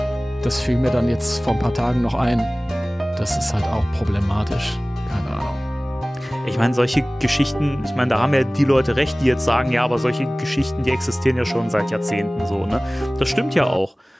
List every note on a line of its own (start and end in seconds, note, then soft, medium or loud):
0.00 0.82 C2 medium
0.00 0.12 C3 medium
0.00 0.12 G#3 medium
0.00 0.12 C4 medium
0.00 0.12 D#4 medium
0.00 0.11 G#4 medium
0.00 0.84 D#5 loud
0.12 0.43 C4 soft
0.12 0.42 D#4 soft
0.12 0.40 G#4 soft
0.41 0.57 C4 soft
0.41 0.57 D#4 soft
0.41 0.56 G#4 soft
0.57 0.86 G#3 medium
0.57 0.85 C4 medium
0.57 0.87 D#4 medium
0.57 0.86 G#4 medium
0.86 1.43 D#2 medium
0.86 1.02 C3 medium
0.86 1.02 G#3 medium
0.86 1.02 C4 medium
0.86 1.01 D#4 medium
0.86 1.00 G#4 medium
0.86 1.49 D#5 medium
1.02 1.33 C4 soft
1.02 1.31 D#4 medium
1.02 1.30 G#4 medium
1.31 1.45 C4 soft
1.31 1.46 D#4 soft
1.31 1.46 G#4 medium
1.44 1.75 C2 loud
1.44 1.76 G#3 medium
1.44 1.76 C4 medium
1.44 1.77 D#4 medium
1.44 1.78 G#4 medium
1.44 2.26 G5 loud
1.78 2.65 A#1 loud
1.78 1.93 A#3 medium
1.78 1.93 C4 medium
1.78 1.93 F4 medium
1.78 1.91 A#4 medium
1.92 2.24 C4 soft
1.92 2.23 F4 soft
1.92 2.22 A#4 medium
2.23 2.38 C4 soft
2.23 2.39 F4 soft
2.23 2.38 A#4 medium
2.23 2.37 F5 medium
2.38 2.68 A#3 medium
2.38 2.68 C4 medium
2.38 2.68 F4 medium
2.38 2.70 A#4 medium
2.38 2.70 F5 loud
2.68 3.25 F2 medium
2.68 2.84 A#3 medium
2.68 2.84 C4 medium
2.68 2.82 F4 medium
2.68 2.82 A#4 medium
2.68 2.98 D5 medium
2.83 3.14 C4 soft
2.83 3.13 F4 medium
2.83 3.12 A#4 medium
3.00 3.31 D#5 loud
3.13 3.27 C4 soft
3.13 3.27 F4 soft
3.13 3.28 A#4 medium
3.27 3.56 D2 loud
3.27 3.58 A#3 medium
3.27 3.59 C4 medium
3.27 3.58 F4 medium
3.27 3.59 A#4 medium
3.27 3.61 F5 loud
3.58 4.46 D#2 medium
3.58 3.74 D#3 medium
3.58 3.74 F3 medium
3.58 3.74 A#3 medium
3.58 3.74 F4 medium
3.58 3.73 G4 medium
3.63 4.78 G5 medium
3.74 4.05 A#3 soft
3.74 4.04 F4 medium
3.74 4.03 G4 medium
4.05 4.21 A#3 soft
4.05 4.20 F4 soft
4.05 4.20 G4 soft
4.20 4.50 F3 medium
4.20 4.51 A#3 medium
4.20 4.50 F4 medium
4.20 4.51 G4 medium
4.49 5.07 A#1 loud
4.49 4.66 D#3 medium
4.49 4.66 F3 loud
4.49 4.66 A#3 medium
4.49 4.65 F4 medium
4.49 4.63 G4 loud
4.65 4.97 A#3 medium
4.65 4.96 F4 medium
4.65 4.95 G4 medium
4.96 5.10 A#3 medium
4.96 5.11 F4 medium
4.96 5.11 G4 medium
5.10 5.38 D2 medium
5.10 5.41 F3 medium
5.10 5.40 A#3 medium
5.10 5.41 F4 medium
5.10 5.41 G4 medium
5.40 5.98 C2 medium
5.40 6.02 C3 medium
5.40 6.01 G3 medium
5.40 6.01 C4 medium
5.40 6.01 D#4 medium
5.40 6.02 G4 medium
5.40 6.00 A#5 medium
6.01 6.29 C3 medium
6.01 6.31 G3 medium
6.01 6.31 C4 medium
6.01 6.31 D#4 medium
6.01 6.30 G4 medium
6.01 6.32 G5 medium
6.31 6.89 C3 medium
6.31 6.94 C3 medium
6.31 7.24 G3 medium
6.31 6.93 C4 medium
6.31 6.93 D#4 medium
6.31 6.92 G4 medium
6.31 6.62 A#5 medium
6.64 6.93 G5 medium
6.92 7.20 G#1 medium
6.92 7.24 C4 soft
6.92 7.24 D#4 soft
6.92 7.23 G4 soft
6.92 7.23 F#5 medium
7.23 7.80 G1 medium
7.23 7.85 G2 medium
7.23 7.85 D3 medium
7.23 7.83 G3 medium
7.23 7.83 B3 medium
7.23 7.84 D4 medium
7.23 7.86 G4 medium
7.23 7.53 F5 medium
7.55 7.84 G4 medium
7.83 8.11 G2 medium
7.83 8.15 G3 medium
7.83 8.15 B3 medium
7.83 8.15 D4 medium
7.83 8.14 G4 medium
7.83 8.14 F5 medium
8.14 8.71 G2 medium
8.14 8.77 D3 medium
8.14 8.77 G3 medium
8.14 8.77 B3 medium
8.14 8.76 D4 medium
8.14 8.76 G4 medium
8.14 8.74 D5 medium
8.18 8.77 G2 medium
8.75 9.03 D2 medium
8.75 9.06 B3 soft
8.75 9.07 D4 soft
8.75 9.06 G4 medium
8.79 9.06 G3 soft
9.05 9.63 D#2 medium
9.05 9.67 D#3 medium
9.05 9.64 G3 medium
9.05 9.66 A#3 medium
9.05 9.66 D#4 medium
9.05 9.67 G4 medium
9.65 9.93 D#3 medium
9.65 9.96 G3 medium
9.65 9.96 A#3 medium
9.65 9.96 D#4 medium
9.65 9.96 G4 medium
9.96 10.54 D#3 medium
9.96 10.59 D#3 medium
9.96 10.58 G3 medium
9.96 10.58 A#3 medium
9.96 10.58 D#4 medium
9.96 10.57 G4 medium
10.58 10.86 D#2 medium
10.58 10.88 A#3 soft
10.58 10.88 D#4 medium
10.58 10.89 G4 medium
10.87 11.45 F2 loud
10.87 11.47 F3 medium
10.87 11.49 C4 medium
10.87 11.48 F4 medium
10.87 11.49 G#4 medium
10.87 11.49 A#5 medium
11.46 11.75 F3 medium
11.46 11.79 F3 medium
11.46 11.79 C4 medium
11.46 11.79 F4 medium
11.46 11.80 F5 medium
11.50 11.78 G#4 medium
11.77 12.36 F3 medium
11.77 12.41 F3 medium
11.77 12.40 C4 medium
11.77 12.39 F4 medium
11.77 12.38 G#4 medium
11.77 12.09 A#5 medium
12.08 12.38 F5 medium
12.38 12.67 F2 medium
12.38 12.70 C4 soft
12.38 12.71 F4 soft
12.38 12.71 G#4 soft
12.38 12.68 F5 medium
12.70 13.28 C2 medium
12.70 13.32 C3 medium
12.70 13.31 G3 medium
12.70 13.32 C4 medium
12.70 13.33 D#4 medium
12.70 13.34 G4 medium
12.70 13.00 F5 medium
13.01 13.31 G4 medium
13.30 13.58 C3 medium
13.30 13.63 G3 medium
13.30 13.63 C4 medium
13.30 13.64 D#4 medium
13.30 13.62 F5 medium
13.35 13.63 G4 medium
13.60 13.77 C3 medium
13.60 13.77 A#4 medium
13.60 13.77 D#5 medium
13.64 13.77 C3 medium
13.64 13.77 G3 medium
13.64 13.77 C4 medium
13.64 13.77 D#4 medium
13.64 13.77 G4 medium